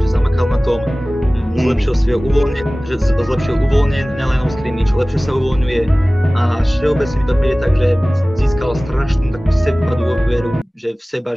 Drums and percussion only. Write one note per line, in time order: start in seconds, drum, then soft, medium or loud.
0.15 kick loud
0.15 closed hi-hat medium
0.33 closed hi-hat medium
0.51 kick medium
0.51 closed hi-hat medium
0.69 closed hi-hat medium
0.87 snare loud
0.87 closed hi-hat medium
1.05 closed hi-hat medium
1.22 kick medium
1.22 closed hi-hat medium
1.40 snare soft
1.40 closed hi-hat medium
1.58 snare loud
1.58 closed hi-hat medium
1.76 kick medium
1.76 closed hi-hat medium
1.94 kick loud
1.94 closed hi-hat medium
2.12 snare soft
2.12 closed hi-hat medium
2.30 kick loud
2.30 closed hi-hat medium
2.48 closed hi-hat medium
2.66 snare loud
2.66 closed hi-hat medium
2.84 closed hi-hat medium
3.02 kick loud
3.02 closed hi-hat medium
3.20 snare soft
3.20 closed hi-hat medium
3.37 snare medium
3.37 closed hi-hat medium
3.55 kick medium
3.55 closed hi-hat medium
3.73 kick loud
3.73 closed hi-hat medium
3.91 snare soft
3.91 closed hi-hat medium
4.09 closed hi-hat medium
4.27 kick medium
4.27 closed hi-hat medium
4.45 snare loud
4.45 closed hi-hat medium
4.63 snare soft
4.63 closed hi-hat medium
4.80 kick loud
4.80 closed hi-hat medium
4.98 closed hi-hat medium
5.16 snare medium
5.16 closed hi-hat medium
5.34 closed hi-hat medium
5.52 kick loud
5.52 closed hi-hat medium
5.70 closed hi-hat medium
5.88 kick loud
5.88 snare soft
5.88 closed hi-hat medium
6.06 closed hi-hat medium
6.24 snare medium
6.24 closed hi-hat medium
6.42 closed hi-hat medium
6.60 kick loud
6.60 snare soft
6.60 closed hi-hat medium
6.78 closed hi-hat medium
6.95 snare medium
6.95 closed hi-hat medium
7.13 kick medium
7.13 closed hi-hat medium
7.31 kick medium
7.31 closed hi-hat medium
7.49 closed hi-hat medium
7.67 kick loud
7.67 closed hi-hat medium
7.85 closed hi-hat medium
8.03 snare medium
8.03 closed hi-hat medium
8.21 closed hi-hat medium
8.39 kick loud
8.39 closed hi-hat medium
8.57 snare soft
8.57 closed hi-hat medium
8.74 snare medium
8.74 closed hi-hat medium
8.92 kick medium
8.92 closed hi-hat medium
9.10 kick loud
9.10 closed hi-hat medium
9.28 closed hi-hat medium
9.46 kick medium
9.46 closed hi-hat medium
9.64 closed hi-hat medium
9.82 snare loud
9.82 closed hi-hat medium
10.00 closed hi-hat medium
10.18 kick medium
10.18 closed hi-hat medium
10.35 closed hi-hat medium
10.53 snare loud
10.53 closed hi-hat medium